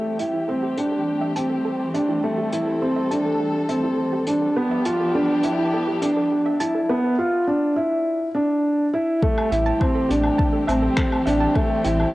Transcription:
Already playing: string section E3 G3 A3 C4 G4, grand piano A3
0.19 grand piano E4, synth arpeggio sound E5, closed hi-hat
0.34 synth arpeggio sound E4
0.48 grand piano C4, synth arpeggio sound A4
0.63 synth arpeggio sound G4
0.77 grand piano D4, synth arpeggio sound A4, closed hi-hat
0.92 synth arpeggio sound A4
1.21 synth arpeggio sound E5
1.36 grand piano C4, synth arpeggio sound A5, closed hi-hat
1.50 synth arpeggio sound A4
1.65 synth arpeggio sound A4
1.94 grand piano D4, synth arpeggio sound E5, closed hi-hat
2.09 synth arpeggio sound E4
2.23 grand piano A3, string section A4, synth arpeggio sound A4
2.38 synth arpeggio sound G4
2.52 grand piano E4, synth arpeggio sound A4, closed hi-hat
2.67 synth arpeggio sound A4
2.82 grand piano C4
2.96 synth arpeggio sound E5
3.11 grand piano D4, synth arpeggio sound A5, closed hi-hat
3.25 synth arpeggio sound A4
3.40 synth arpeggio sound A4
3.69 grand piano C4, synth arpeggio sound E5, closed hi-hat
3.84 synth arpeggio sound E4
3.98 synth arpeggio sound A4
4.13 synth arpeggio sound G4
4.26 grand piano D4, synth arpeggio sound A4, closed hi-hat
4.42 synth arpeggio sound A4
4.56 string section F3 B3 D4 G4, grand piano B3
4.71 synth arpeggio sound E5
4.85 grand piano F4, synth arpeggio sound A5, closed hi-hat
5.00 synth arpeggio sound A4
5.15 grand piano D4, synth arpeggio sound A4
5.43 grand piano E4, synth arpeggio sound E5, closed hi-hat
5.58 synth arpeggio sound E4
5.73 synth arpeggio sound A4
5.87 synth arpeggio sound G4
6.02 grand piano D4, synth arpeggio sound A4, closed hi-hat
6.17 synth arpeggio sound A4
6.46 synth arpeggio sound E5
6.60 grand piano E4, synth arpeggio sound A5, closed hi-hat
6.75 synth arpeggio sound A4
6.89 grand piano B3
7.19 grand piano F4
7.48 grand piano D4
7.76 grand piano E4
8.35 grand piano D4
8.94 grand piano E4
9.22 string section E3 G3 A3 C4 G4, grand piano A3, synth arpeggio sound A4, kick
9.38 low woodblock
9.52 sub bass A1, grand piano E4, synth arpeggio sound E5, closed hi-hat
9.66 synth arpeggio sound A5
9.80 grand piano C4, synth arpeggio sound E4, kick, low woodblock
9.95 synth arpeggio sound A4
10.09 sub bass A1, grand piano D4, synth arpeggio sound G4, closed hi-hat
10.24 low woodblock
10.38 synth arpeggio sound A5, kick
10.53 synth arpeggio sound A4
10.67 sub bass A1, grand piano C4, synth arpeggio sound E5, closed hi-hat, low woodblock
10.82 synth arpeggio sound A4
10.97 synth arpeggio sound A4, finger snap, kick
11.12 low woodblock
11.26 sub bass A1, grand piano D4, synth arpeggio sound E5, closed hi-hat
11.40 synth arpeggio sound A5
11.55 grand piano A3, synth arpeggio sound E4, kick, low woodblock
11.70 synth arpeggio sound A4
11.84 sub bass A1, grand piano E4, synth arpeggio sound G4, closed hi-hat
12.00 low woodblock

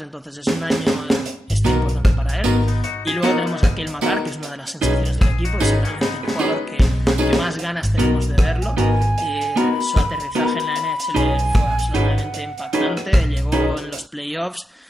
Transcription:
0.47 snare
0.70 snare
0.87 snare
1.10 snare
1.26 closed hi-hat
1.50 fingered electric bass G#1, closed hi-hat
1.64 fingered electric bass B1, grand piano B3 D#4 F#4 A#4, clean electric guitar B3 F#4 A#4, closed hi-hat, tambourine
1.89 closed hi-hat
2.05 fingered electric bass A#1, kick, cross-stick, closed hi-hat
2.29 closed hi-hat
2.44 fingered electric bass G#1, grand piano B3 D#4 F#4 A#4, clean electric guitar B3 F#4 A#4, closed hi-hat, tambourine
2.68 clean electric guitar B3 D#4, closed hi-hat
2.84 clean electric guitar D#4 F#4, closed hi-hat
3.07 clean electric guitar G#4, muted clean electric guitar stroke, closed hi-hat
3.22 grand piano B3 D#4 F#4 A#4, clean electric guitar B3 D#4 F#4 A#4, closed hi-hat, tambourine
3.46 clean electric guitar B3 D#4, grand piano F#4 A#4, closed hi-hat
3.63 kick, cross-stick, closed hi-hat
3.87 closed hi-hat
4.01 grand piano B3 D#4 F#4 A#4, clean electric guitar B3 F#4 A#4, closed hi-hat, tambourine
4.26 grand piano F#4 A#4, muted clean electric guitar stroke, closed hi-hat
4.43 closed hi-hat
4.67 closed hi-hat
4.81 fingered electric bass B1, grand piano C#4 D#4 F#4 G#4, clean electric guitar D#4 G#4 B4, closed hi-hat, tambourine
5.05 closed hi-hat
5.21 fingered electric bass A#1, clean electric guitar G#4, kick, cross-stick, closed hi-hat
5.45 clean electric guitar D#4 F#4, closed hi-hat
5.60 fingered electric bass G#1, clean electric guitar B3 D#4 G#4 B4, grand piano C#4 D#4 F#4 G#4, closed hi-hat, tambourine
5.84 clean electric guitar A#3 C#4, closed hi-hat
6.01 clean electric guitar B3 D#4, snare
6.23 clean electric guitar G#3 B3, muted clean electric guitar stroke
6.28 snare
6.39 grand piano C#4 D#4 F#4 G#4, clean electric guitar D#4 G#4 B4, tambourine
6.64 grand piano F#4 G#4
6.79 fingered electric bass B1, kick, snare
7.07 snare
7.18 grand piano C#4 D#4 F#4 G#4, clean electric guitar D#4 G#4 B4, tambourine
7.33 snare
7.42 grand piano F#4 G#4, muted clean electric guitar stroke
7.59 closed hi-hat
7.83 fingered electric bass G#1, closed hi-hat
7.98 fingered electric bass B1, grand piano B3 D#4 F#4 A#4, clean electric guitar B3 F#4 A#4, closed hi-hat
8.22 closed hi-hat
8.38 fingered electric bass A#1, flute F#5, kick, cross-stick, closed hi-hat
8.62 flute G#5, closed hi-hat
8.77 fingered electric bass G#1, clean electric guitar B3 F#4 A#4, grand piano B3 D#4 F#4 A#4, flute G#5, closed hi-hat
9.01 muted clean electric guitar stroke, closed hi-hat
9.18 closed hi-hat
9.41 closed hi-hat
9.56 clean electric guitar B3 F#4 A#4, grand piano B3 D#4 F#4 A#4, flute B5, closed hi-hat
9.80 grand piano F#4 A#4, closed hi-hat
9.96 kick, cross-stick, closed hi-hat
10.20 closed hi-hat
10.35 clean electric guitar B3 F#4 A#4, grand piano B3 D#4 F#4 A#4, flute B5, closed hi-hat
10.59 grand piano F#4 A#4, closed hi-hat
10.76 closed hi-hat
11.00 closed hi-hat
11.15 fingered electric bass B1, grand piano C#4 D#4 F#4 G#4, clean electric guitar D#4 G#4 B4, flute G#5, closed hi-hat
11.39 closed hi-hat
11.55 fingered electric bass A#1, kick, cross-stick, closed hi-hat
11.79 closed hi-hat
11.93 fingered electric bass G#1, grand piano C#4 D#4 F#4 G#4, clean electric guitar D#4 G#4 B4, flute F#5, closed hi-hat
12.18 muted clean electric guitar stroke, closed hi-hat
12.34 closed hi-hat
12.58 closed hi-hat
12.73 grand piano C#4 D#4 F#4 G#4, clean electric guitar D#4 G#4 B4, closed hi-hat
12.97 grand piano F#4 G#4, cross-stick, closed hi-hat
13.13 fingered electric bass B1, kick, cross-stick, closed hi-hat
13.37 closed hi-hat
13.52 grand piano C#4 D#4 F#4 G#4, clean electric guitar D#4 G#4 B4, closed hi-hat
13.76 grand piano F#4 G#4, closed hi-hat
13.92 closed hi-hat

